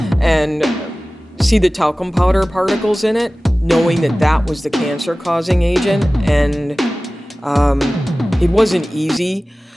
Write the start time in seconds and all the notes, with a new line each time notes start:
0.12 kick
0.25 mid tom
0.63 snare
1.40 kick
2.17 kick, closed hi-hat
2.30 mid tom
2.42 closed hi-hat
2.68 snare, closed hi-hat
2.94 closed hi-hat
3.20 closed hi-hat
3.45 kick, closed hi-hat
3.71 snare, closed hi-hat
3.83 mid tom
3.96 closed hi-hat, mid tom
4.09 mid tom
4.22 kick, closed hi-hat
4.35 mid tom
4.48 closed hi-hat
4.73 snare, closed hi-hat
4.99 closed hi-hat
5.25 closed hi-hat
5.50 kick, closed hi-hat
5.76 snare, closed hi-hat
5.89 mid tom
6.02 kick, closed hi-hat, mid tom
6.15 mid tom
6.27 kick, closed hi-hat
6.40 mid tom
6.53 closed hi-hat
6.78 snare, closed hi-hat
7.04 closed hi-hat
7.30 closed hi-hat
7.56 kick, closed hi-hat
7.81 snare, closed hi-hat
7.94 mid tom
8.07 closed hi-hat, mid tom
8.20 mid tom
8.32 kick, snare, closed hi-hat
8.58 snare, closed hi-hat
8.71 snare
8.84 closed hi-hat
9.09 snare, closed hi-hat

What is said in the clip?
and uh, see the talcum powder particles in it, knowing that that was the cancer causing agent. And um, it wasn't easy.